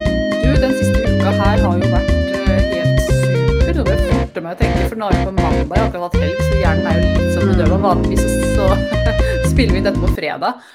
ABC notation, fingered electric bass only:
X:1
M:4/4
L:1/16
Q:1/4=118
K:Bbmix
V:1 name="Fingered electric bass" clef=bass
B,,, z2 D,, z2 G,, z G,,3 G,,3 B,, z | E,, z2 G,, z2 C, z C,3 _D,,3 C,, z | C,, z3 C,, C,, z2 C,, z C,, C,, z C,, z2 | F,, z E,,2 F,, z F,,4 A,,2 F,, z B,,,2- |
B,,,2 A,,,2 B,,, z B,,,4 E,,2 G,,, z A,,,2 |]